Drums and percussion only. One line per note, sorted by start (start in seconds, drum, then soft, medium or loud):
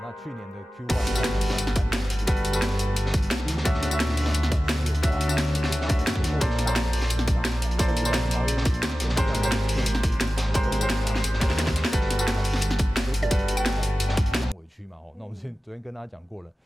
0.90 kick loud
0.90 closed hi-hat loud
0.90 closed hi-hat medium
0.90 tambourine soft
0.90 crash loud
0.99 snare soft
1.07 snare soft
1.07 closed hi-hat medium
1.07 tambourine soft
1.15 tambourine medium
1.24 snare loud
1.24 closed hi-hat loud
1.24 closed hi-hat medium
1.24 tambourine soft
1.33 snare soft
1.41 closed hi-hat medium
1.41 open hi-hat medium
1.41 tambourine soft
1.50 snare soft
1.58 closed hi-hat medium
1.58 tambourine soft
1.67 snare medium
1.67 closed hi-hat soft
1.76 kick loud
1.76 closed hi-hat medium
1.76 tambourine soft
1.93 snare loud
1.93 closed hi-hat loud
1.93 closed hi-hat medium
1.93 tambourine medium
2.10 closed hi-hat medium
2.19 closed hi-hat soft
2.27 kick loud
2.27 closed hi-hat medium
2.27 tambourine soft
2.37 closed hi-hat soft
2.45 closed hi-hat medium
2.45 tambourine soft
2.53 tambourine medium
2.62 snare loud
2.62 closed hi-hat medium
2.62 closed hi-hat loud
2.62 tambourine soft
2.71 snare soft
2.79 closed hi-hat medium
2.79 tambourine soft
2.96 closed hi-hat medium
2.96 tambourine soft
3.06 snare medium
3.14 kick loud
3.14 closed hi-hat medium
3.14 tambourine soft
3.22 closed hi-hat soft
3.30 snare loud
3.30 closed hi-hat medium
3.30 tambourine soft
3.40 snare soft
3.48 snare soft
3.48 closed hi-hat medium
3.57 snare medium
3.65 kick loud
3.65 closed hi-hat medium
3.65 tambourine soft
3.74 snare soft
3.83 snare soft
3.83 closed hi-hat medium
3.83 tambourine soft
3.91 tambourine medium
4.00 snare loud
4.00 closed hi-hat medium
4.00 tambourine soft
4.09 snare medium
4.17 closed hi-hat medium
4.17 open hi-hat medium
4.17 tambourine soft
4.26 snare soft
4.34 closed hi-hat medium
4.34 tambourine soft
4.43 snare medium
4.43 closed hi-hat soft
4.52 kick loud
4.52 closed hi-hat medium
4.52 tambourine soft
4.69 snare loud
4.69 closed hi-hat medium
4.69 tambourine soft
4.86 closed hi-hat medium
4.95 closed hi-hat soft
5.03 kick loud
5.03 closed hi-hat medium
5.03 tambourine soft
5.12 closed hi-hat soft
5.21 closed hi-hat medium
5.21 tambourine soft
5.29 tambourine medium
5.38 snare loud
5.38 closed hi-hat medium
5.38 tambourine soft
5.47 snare soft
5.55 closed hi-hat medium
5.55 tambourine soft
5.64 snare soft
5.72 closed hi-hat medium
5.72 tambourine soft
5.81 snare medium
5.89 kick loud
5.89 closed hi-hat medium
5.89 tambourine soft
5.99 closed hi-hat soft
6.07 snare loud
6.07 closed hi-hat medium
6.07 tambourine soft
6.16 kick medium
6.16 snare soft
6.24 snare soft
6.24 closed hi-hat medium
6.24 tambourine soft
6.41 kick loud
6.41 closed hi-hat medium
6.41 tambourine medium
6.50 snare soft
6.58 snare soft
6.58 closed hi-hat medium
6.58 tambourine soft
6.67 tambourine medium
6.75 snare loud
6.75 closed hi-hat loud
6.75 closed hi-hat medium
6.75 tambourine soft
6.85 snare soft
6.93 closed hi-hat medium
6.93 open hi-hat medium
6.93 tambourine soft
7.02 snare soft
7.10 closed hi-hat medium
7.10 tambourine soft
7.19 snare medium
7.19 closed hi-hat soft
7.28 kick loud
7.28 closed hi-hat medium
7.28 tambourine soft
7.45 snare loud
7.45 closed hi-hat medium
7.45 tambourine medium
7.62 closed hi-hat medium
7.71 closed hi-hat soft
7.79 kick loud
7.79 closed hi-hat medium
7.79 tambourine medium
7.88 closed hi-hat soft
7.97 closed hi-hat medium
7.97 tambourine soft
8.05 tambourine medium
8.13 snare loud
8.13 closed hi-hat medium
8.13 tambourine medium
8.22 snare soft
8.31 closed hi-hat medium
8.31 tambourine soft
8.48 closed hi-hat medium
8.48 tambourine medium
8.57 snare medium
8.65 kick loud
8.65 closed hi-hat medium
8.65 tambourine soft
8.74 closed hi-hat soft
8.83 snare loud
8.83 closed hi-hat medium
8.83 tambourine medium
8.91 snare soft
9.00 snare soft
9.00 closed hi-hat medium
9.09 snare soft
9.17 kick loud
9.17 closed hi-hat medium
9.17 tambourine medium
9.26 snare soft
9.35 snare soft
9.35 closed hi-hat medium
9.35 tambourine soft
9.43 tambourine medium
9.52 snare loud
9.52 closed hi-hat loud
9.52 closed hi-hat medium
9.52 tambourine medium
9.60 snare soft
9.68 closed hi-hat medium
9.68 open hi-hat medium
9.68 tambourine soft
9.77 snare soft
9.86 closed hi-hat medium
9.86 tambourine soft
9.95 snare medium
9.95 closed hi-hat soft
10.03 kick loud
10.03 closed hi-hat medium
10.03 tambourine soft
10.12 closed hi-hat soft
10.20 snare loud
10.20 closed hi-hat medium
10.20 closed hi-hat loud
10.20 tambourine medium
10.37 snare loud
10.37 closed hi-hat medium
10.54 kick loud
10.54 closed hi-hat medium
10.54 closed hi-hat loud
10.54 tambourine medium
10.63 closed hi-hat soft
10.72 snare soft
10.72 closed hi-hat medium
10.72 tambourine soft
10.81 tambourine medium
10.89 snare loud
10.89 closed hi-hat medium
10.89 closed hi-hat loud
10.89 tambourine medium
10.99 snare soft
11.07 closed hi-hat medium
11.07 tambourine soft
11.15 snare soft
11.24 closed hi-hat medium
11.24 tambourine medium
11.33 snare soft
11.41 kick loud
11.41 snare medium
11.41 closed hi-hat medium
11.41 tambourine soft
11.50 snare medium
11.50 snare soft
11.59 snare medium
11.59 closed hi-hat loud
11.59 closed hi-hat medium
11.59 tambourine medium
11.67 kick medium
11.67 snare medium
11.67 closed hi-hat medium
11.76 snare soft
11.76 closed hi-hat medium
11.76 tambourine soft
11.84 snare medium
11.84 closed hi-hat medium
11.93 kick loud
11.93 closed hi-hat medium
11.93 closed hi-hat loud
11.93 tambourine soft
12.01 snare soft
12.10 snare soft
12.10 closed hi-hat medium
12.10 tambourine soft
12.19 tambourine medium
12.27 snare loud
12.27 closed hi-hat loud
12.27 tambourine soft
12.37 snare soft
12.44 open hi-hat medium
12.44 tambourine soft
12.53 snare soft
12.61 closed hi-hat medium
12.61 closed hi-hat loud
12.61 tambourine soft
12.70 snare medium
12.70 closed hi-hat soft
12.79 kick loud
12.79 closed hi-hat medium
12.79 tambourine soft
12.96 snare loud
12.96 closed hi-hat medium
12.96 closed hi-hat loud
12.96 tambourine soft
13.14 closed hi-hat medium
13.14 open hi-hat medium
13.22 closed hi-hat soft
13.31 kick loud
13.31 closed hi-hat medium
13.31 closed hi-hat loud
13.31 tambourine soft
13.39 closed hi-hat soft
13.48 closed hi-hat medium
13.48 tambourine soft
13.57 tambourine medium
13.66 snare loud
13.66 closed hi-hat medium
13.66 tambourine soft
13.74 snare soft
13.83 closed hi-hat medium
13.83 open hi-hat medium
13.83 tambourine soft
14.00 closed hi-hat medium
14.00 tambourine soft
14.09 snare medium
14.17 kick loud
14.17 closed hi-hat medium
14.17 tambourine soft
14.26 closed hi-hat soft
14.34 snare loud
14.34 closed hi-hat medium
14.34 tambourine soft
14.43 snare soft